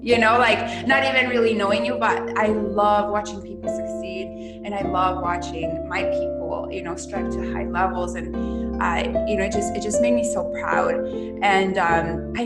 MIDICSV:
0, 0, Header, 1, 3, 480
1, 0, Start_track
1, 0, Key_signature, -1, "major"
1, 0, Tempo, 786370
1, 61, Time_signature, 6, 3, 24, 8
1, 7551, End_track
2, 0, Start_track
2, 0, Title_t, "Nylon-string guitar"
2, 0, Program_c, 0, 24
2, 0, Note_on_c, 0, 76, 74
2, 72, Note_off_c, 0, 76, 0
2, 75, Note_on_c, 0, 77, 78
2, 308, Note_off_c, 0, 77, 0
2, 315, Note_on_c, 0, 77, 78
2, 493, Note_off_c, 0, 77, 0
2, 511, Note_on_c, 0, 77, 57
2, 548, Note_off_c, 0, 77, 0
2, 557, Note_on_c, 0, 76, 78
2, 1030, Note_off_c, 0, 76, 0
2, 1033, Note_on_c, 0, 74, 70
2, 1252, Note_off_c, 0, 74, 0
2, 1278, Note_on_c, 0, 70, 69
2, 1518, Note_off_c, 0, 70, 0
2, 1522, Note_on_c, 0, 72, 68
2, 2238, Note_on_c, 0, 76, 86
2, 2253, Note_off_c, 0, 72, 0
2, 2954, Note_off_c, 0, 76, 0
2, 2956, Note_on_c, 0, 77, 78
2, 3191, Note_off_c, 0, 77, 0
2, 3198, Note_on_c, 0, 77, 81
2, 3413, Note_off_c, 0, 77, 0
2, 3435, Note_on_c, 0, 76, 70
2, 3666, Note_off_c, 0, 76, 0
2, 3669, Note_on_c, 0, 74, 73
2, 5318, Note_off_c, 0, 74, 0
2, 5585, Note_on_c, 0, 76, 81
2, 5805, Note_off_c, 0, 76, 0
2, 5824, Note_on_c, 0, 77, 82
2, 6044, Note_off_c, 0, 77, 0
2, 6065, Note_on_c, 0, 74, 80
2, 6547, Note_on_c, 0, 72, 91
2, 6556, Note_off_c, 0, 74, 0
2, 6788, Note_off_c, 0, 72, 0
2, 6791, Note_on_c, 0, 69, 69
2, 7024, Note_off_c, 0, 69, 0
2, 7031, Note_on_c, 0, 69, 71
2, 7248, Note_off_c, 0, 69, 0
2, 7271, Note_on_c, 0, 69, 64
2, 7551, Note_off_c, 0, 69, 0
2, 7551, End_track
3, 0, Start_track
3, 0, Title_t, "Tine electric piano"
3, 0, Program_c, 1, 4
3, 0, Control_c, 1, 64, 127
3, 56, Note_on_c, 1, 58, 58
3, 59, Note_on_c, 1, 65, 56
3, 60, Note_on_c, 1, 43, 49
3, 60, Note_on_c, 1, 67, 54
3, 61, Note_on_c, 1, 31, 47
3, 63, Note_on_c, 1, 74, 63
3, 70, Control_c, 1, 64, 0
3, 176, Control_c, 1, 64, 127
3, 668, Note_off_c, 1, 58, 0
3, 669, Note_off_c, 1, 65, 0
3, 670, Note_off_c, 1, 67, 0
3, 672, Note_off_c, 1, 74, 0
3, 778, Note_on_c, 1, 65, 49
3, 779, Note_on_c, 1, 58, 56
3, 780, Note_on_c, 1, 67, 49
3, 781, Note_on_c, 1, 74, 59
3, 1389, Note_off_c, 1, 65, 0
3, 1390, Note_off_c, 1, 58, 0
3, 1390, Note_off_c, 1, 67, 0
3, 1391, Note_off_c, 1, 74, 0
3, 1479, Note_off_c, 1, 31, 0
3, 1479, Note_off_c, 1, 43, 0
3, 1498, Note_on_c, 1, 64, 56
3, 1499, Note_on_c, 1, 57, 62
3, 1500, Note_on_c, 1, 29, 50
3, 1502, Note_on_c, 1, 41, 50
3, 1503, Note_on_c, 1, 72, 63
3, 1504, Note_on_c, 1, 65, 60
3, 1512, Control_c, 1, 64, 0
3, 1600, Control_c, 1, 64, 127
3, 2109, Note_off_c, 1, 57, 0
3, 2109, Note_off_c, 1, 64, 0
3, 2111, Note_off_c, 1, 65, 0
3, 2111, Note_off_c, 1, 72, 0
3, 2215, Note_on_c, 1, 57, 55
3, 2217, Note_on_c, 1, 65, 51
3, 2218, Note_on_c, 1, 64, 49
3, 2221, Note_on_c, 1, 72, 63
3, 2826, Note_off_c, 1, 57, 0
3, 2827, Note_off_c, 1, 64, 0
3, 2827, Note_off_c, 1, 65, 0
3, 2829, Note_off_c, 1, 72, 0
3, 2916, Note_off_c, 1, 29, 0
3, 2917, Note_off_c, 1, 41, 0
3, 2934, Note_on_c, 1, 60, 68
3, 2934, Note_on_c, 1, 62, 64
3, 2935, Note_on_c, 1, 38, 50
3, 2935, Note_on_c, 1, 50, 55
3, 2937, Note_on_c, 1, 65, 58
3, 2938, Note_on_c, 1, 74, 73
3, 2950, Control_c, 1, 64, 0
3, 3052, Control_c, 1, 64, 127
3, 3545, Note_off_c, 1, 60, 0
3, 3545, Note_off_c, 1, 62, 0
3, 3546, Note_off_c, 1, 65, 0
3, 3547, Note_off_c, 1, 74, 0
3, 3648, Note_on_c, 1, 60, 62
3, 3650, Note_on_c, 1, 76, 53
3, 3653, Note_on_c, 1, 65, 53
3, 3656, Note_on_c, 1, 77, 63
3, 4261, Note_off_c, 1, 60, 0
3, 4262, Note_off_c, 1, 76, 0
3, 4263, Note_off_c, 1, 65, 0
3, 4265, Note_off_c, 1, 77, 0
3, 4351, Note_off_c, 1, 38, 0
3, 4351, Note_off_c, 1, 50, 0
3, 4365, Note_on_c, 1, 58, 78
3, 4368, Note_on_c, 1, 48, 68
3, 4368, Note_on_c, 1, 65, 72
3, 4369, Note_on_c, 1, 36, 65
3, 4371, Note_on_c, 1, 72, 91
3, 4372, Note_on_c, 1, 67, 79
3, 4385, Control_c, 1, 64, 0
3, 4486, Control_c, 1, 64, 127
3, 4979, Note_off_c, 1, 58, 0
3, 4981, Note_off_c, 1, 65, 0
3, 4982, Note_off_c, 1, 67, 0
3, 4982, Note_off_c, 1, 72, 0
3, 5068, Note_off_c, 1, 48, 0
3, 5069, Note_off_c, 1, 36, 0
3, 5087, Note_on_c, 1, 64, 67
3, 5088, Note_on_c, 1, 58, 70
3, 5091, Note_on_c, 1, 36, 71
3, 5091, Note_on_c, 1, 48, 65
3, 5091, Note_on_c, 1, 67, 69
3, 5091, Note_on_c, 1, 72, 75
3, 5107, Control_c, 1, 64, 0
3, 5205, Control_c, 1, 64, 127
3, 5331, Note_on_c, 1, 79, 62
3, 5558, Note_off_c, 1, 79, 0
3, 5575, Note_on_c, 1, 74, 62
3, 5700, Note_off_c, 1, 64, 0
3, 5701, Note_off_c, 1, 58, 0
3, 5702, Note_off_c, 1, 67, 0
3, 5702, Note_off_c, 1, 72, 0
3, 5790, Note_off_c, 1, 36, 0
3, 5790, Note_off_c, 1, 48, 0
3, 5800, Note_off_c, 1, 74, 0
3, 5815, Note_on_c, 1, 57, 64
3, 5818, Note_on_c, 1, 29, 53
3, 5818, Note_on_c, 1, 60, 61
3, 5818, Note_on_c, 1, 72, 73
3, 5819, Note_on_c, 1, 41, 51
3, 5819, Note_on_c, 1, 65, 63
3, 5825, Control_c, 1, 64, 0
3, 5922, Control_c, 1, 64, 127
3, 6424, Note_off_c, 1, 57, 0
3, 6426, Note_off_c, 1, 60, 0
3, 6426, Note_off_c, 1, 65, 0
3, 6426, Note_off_c, 1, 72, 0
3, 6541, Note_on_c, 1, 60, 53
3, 6541, Note_on_c, 1, 65, 55
3, 6543, Note_on_c, 1, 57, 61
3, 6547, Note_on_c, 1, 72, 65
3, 7147, Note_off_c, 1, 60, 0
3, 7147, Note_off_c, 1, 65, 0
3, 7148, Note_off_c, 1, 57, 0
3, 7150, Note_off_c, 1, 72, 0
3, 7233, Note_off_c, 1, 29, 0
3, 7234, Note_off_c, 1, 41, 0
3, 7258, Note_on_c, 1, 57, 69
3, 7260, Note_on_c, 1, 38, 58
3, 7261, Note_on_c, 1, 64, 63
3, 7262, Note_on_c, 1, 50, 56
3, 7263, Note_on_c, 1, 65, 60
3, 7263, Note_on_c, 1, 74, 76
3, 7265, Control_c, 1, 64, 0
3, 7374, Control_c, 1, 64, 127
3, 7551, Note_off_c, 1, 38, 0
3, 7551, Note_off_c, 1, 50, 0
3, 7551, Note_off_c, 1, 57, 0
3, 7551, Note_off_c, 1, 64, 0
3, 7551, Note_off_c, 1, 65, 0
3, 7551, Note_off_c, 1, 74, 0
3, 7551, End_track
0, 0, End_of_file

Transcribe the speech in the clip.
you know, like not even really knowing you, but I love watching people succeed. And I love watching my people, you know, strike to high levels. And, I, you know, it just, it just made me so proud. And um, I